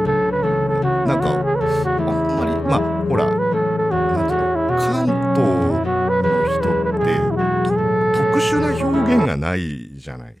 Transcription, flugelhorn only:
X:1
M:4/4
L:1/16
Q:"Swing" 1/4=156
K:A
V:1 name="Flugelhorn"
A2 B2 A2 A2 F2 E2 F2 G3/2 B/2 | A2 F2 E6 C2 E2 z2 | A2 B2 A2 A2 F2 E2 F2 E2 | F2 E2 C6 E2 F2 B2 |
B2 c2 B2 B A G3 E F3 G | A8- A2 C2 E2 A2 |]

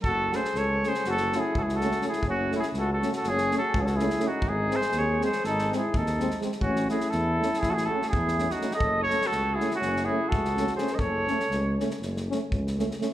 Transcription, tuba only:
X:1
M:9/8
L:1/8
Q:3/8=82
K:none
V:1 name="Tuba" clef=bass
^F,,,2 ^C,,2 F,,,2 C,,3 | ^F,,,2 ^C,,2 F,,,2 C,,3 | ^G,,,2 ^D,,2 G,,,2 D,,3 | A,,,2 E,,2 A,,,2 E,,3 |
^F,,,2 ^C,,2 F,,,2 C,,3 | ^F,,,2 ^C,,2 F,,,2 C,,3 |]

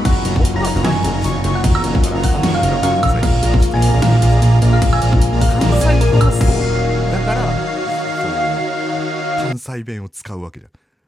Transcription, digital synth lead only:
X:1
M:4/4
L:1/16
Q:"Swing 16ths" 1/4=151
K:Ebm
V:1 name="Digital synth lead"
b z b2 z b2 b d' z b2 d' z d'2 | b z b2 z b2 b d' z b2 d' z b2 | b z b2 z b2 b b z b2 b z b2 | b z b2 z b2 b b z a3 b b b |
f16- | f16 |]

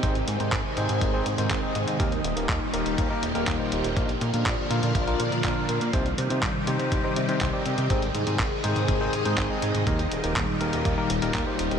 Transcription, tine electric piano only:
X:1
M:4/4
L:1/16
Q:1/4=122
K:Ablyd
V:1 name="Tine electric piano"
[CEAc] z2 [CEAc] z2 [CEAc]3 [CEAc] z [CEAc]2 [CEAe]3 | [B,EGB] z2 [B,EGB] z2 [B,EGB]3 [B,EGB] z [B,EGB]2 [B,EGc]3 | [B,DFB] z2 [B,DFB] z2 [B,DFB]3 [B,DFB] z2 [B,DFB]4 | [CEGc] z2 [CEGc] z2 [CEGc]3 [CEGc] z [CEGc]2 [CEGd]3 |
[CEAc] z2 [CEAc] z2 [CEAc]3 [CEAc] z [CEAc]2 [CEAe]3 | [B,EGB] z2 [B,EGB] z2 [B,EGB]3 [B,EGB] z [B,EGB]2 [B,EGc]3 |]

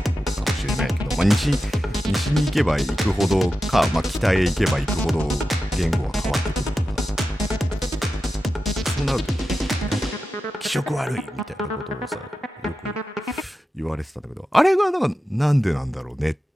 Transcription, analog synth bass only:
X:1
M:4/4
L:1/16
Q:1/4=143
K:G#phr
V:1 name="Analog synth bass" clef=bass
z G,,, G,,, G,,, z G,,, G,,, G,,, z G,,, F,,, G,,, z G,,, G,,, G,,, | z G,,, G,,, G,,, z G,,, G,,, G,,, z G,,, G,,, G,,, z G,,, G,, G,,, | z G,,, G,,, G,,, z G,,, G,,, G,,, z G,,, F,,, G,,, z G,,, G,,, G,,, | z G,,, G,,, G,,, z G,,, G,,, G,,, z G,,, F,,, G,,, z G,,, G,,, G,,, |
z G,,, G,,, G,,, z G,,, G,,, G,,, z G,,, F,,, G,,, z G,,, G,,, G,,, | z G,,, G,,, G,,, z G,,, G,,, G,,, z G,,, G,,, G,,, z G,,, G,, G,,, | z16 | z16 |]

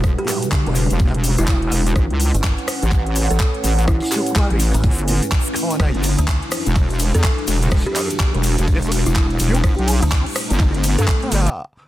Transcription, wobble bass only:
X:1
M:4/4
L:1/16
Q:"Swing 16ths" 1/4=125
K:Edor
V:1 name="Wobble bass" clef=bass
E,,, z4 E,,,2 E,,,4 E,,,3 E,,,2 | A,,, C,,2 z4 A,,,4 A,,, z2 A,,,2 | A,,, z4 A,,,2 z G,,,3 z4 z | E,,, G,,,2 z4 E,,,4 E,, z2 E,,,2 |
E,,, z4 E,,,2 E,,,4 E,,,3 E,,,2 | G,,, B,,,2 z4 G,,,4 G,, z2 G,,,2 |]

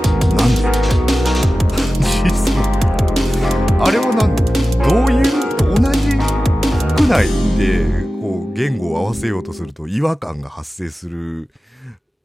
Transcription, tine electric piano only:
X:1
M:4/4
L:1/16
Q:"Swing 16ths" 1/4=173
K:Fm
V:1 name="Tine electric piano"
[_CE_GAB]6- [CEGAB] [CEGAB]6 z [CEGAB]2 | [A,CEG]6- [A,CEG] [A,CEFG]6 [A,CEFG]3 | [A,CEFG]6- [A,CEFG] [A,CEFG]6 [A,CEFG]3 | [DFABc]6- [DFABc] [DFABc]6 [=B,E_GA_B]3 |
[_CE_GAB]6- [CEGAB] [CEGAB]6 [CEGAB]3 | [A,CEFG] z [A,CEFG]12- [A,CEFG]2- | [A,CEFG]16 |]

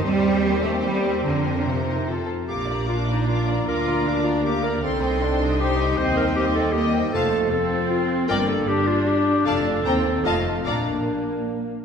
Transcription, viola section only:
X:1
M:3/4
L:1/8
Q:1/4=154
K:Bb
V:1 name="Viola section"
C6- | C4- C z | B,2 D4 | F2 D2 B,2 |
C2 D2 E2 | C2 C2 B,2 | A,2 C4 | B,2 D4 |
D2 C2 A,2 | B,4- B, z |]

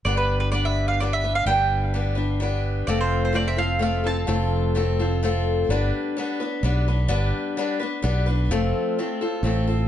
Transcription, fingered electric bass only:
X:1
M:3/4
L:1/8
Q:1/4=128
K:Gmix
V:1 name="Fingered electric bass" clef=bass
G,,,6 | G,,,6 | F,,,6 | F,,,6 |
G,,, z3 B,,,2 | G,,, z3 B,,,2 | F,,, z3 A,,,2 |]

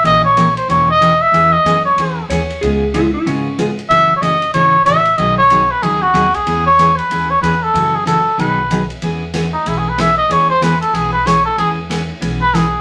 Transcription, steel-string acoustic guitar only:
X:1
M:4/4
L:1/8
Q:"Swing" 1/4=187
K:E
V:1 name="Steel-string acoustic guitar"
[E,^A,C=G^A] z [E,A,CGA] z [E,A,CGA] z [E,A,CGA] z | [E,B,CG] z [E,B,CG] z [E,B,CG] z [E,B,CG] z | [C,G,B,^EG] z [C,G,B,EG] z [C,G,B,EG] z [C,G,B,EG] z | [C,E,A,CF] z [C,E,A,CF] z [C,E,A,CF] z [C,E,A,CF] z |
[B,,D,F,B,DG] z [B,,D,F,B,DG] z [B,,D,F,B,DG] z [B,,D,F,B,DG] z | [E,B,CG] z [E,B,CG] z [E,B,CG] z [E,B,CG] z | [C,E,A,CF] z [C,E,A,CF] z [B,,D,F,B,DG] z [B,,D,F,B,DG] z | [E,B,CG] z [E,B,CG] z [E,B,CG] z [E,B,CG] z |
[E,B,CG] z [E,B,CG] z [E,B,CG] z [E,B,CG] z | [E,B,CG] z [E,B,CG] z [E,B,CG] z [E,B,CG] z |]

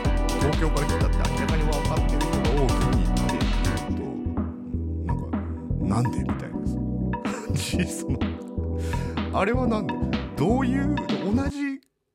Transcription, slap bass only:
X:1
M:4/4
L:1/16
Q:1/4=125
K:Em
V:1 name="Slap bass" clef=bass
E,, z2 E,, E,, z2 E,,3 E,,, E,,3 z E,,, | C,, z2 C,, C,, z2 B,,,3 B,,, z3 F,, z | E,, z2 E,, E,, z2 E,,3 E,,, E,,3 z E,,, | C,, z2 C,, C,, z2 B,,,3 B,,, z3 F,, z |
E,, z2 E,, E,, z2 E,,3 E,,, E,,3 z E,,, | C,, z2 C,, C,, z2 B,,,3 B,,, z3 F,, D,, |]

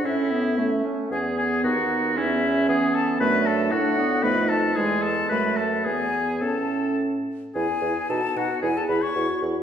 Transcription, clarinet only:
X:1
M:2/4
L:1/8
Q:1/4=113
K:A
V:1 name="Clarinet"
C B, A, C | B,2 ^D2 | C2 B,2 | A,2 D B, |
A,2 G,2 | A,2 B, z | C3 z | [K:E] E E D D |
E E E E |]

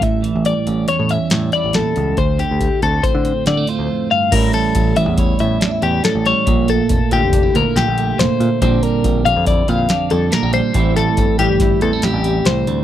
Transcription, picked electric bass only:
X:1
M:5/4
L:1/16
Q:1/4=140
K:Aphr
V:1 name="Picked electric bass" clef=bass
A,,,3 A,,,2 z A,,,2 z A,,2 z A,,2 z A,,,2 z ^C,,2 | D,,3 D,,2 z D,,2 z D,2 z D,2 z D,, z4 | A,,,2 z2 A,,,2 A,,, E,,3 A,,2 z2 E,,2 z A,,,2 z | B,,,4 F,,, z B,, F,,,3 D,, z B,,, B,,,3 F,,, z B,, z |
B,,,2 z2 B,,,2 B,,, F,,3 B,,2 z2 F,,2 z B,,,2 z | A,,,4 G,,, z A,, G,,,3 E,, z A,,, A,,,3 C,,2 D,,2 |]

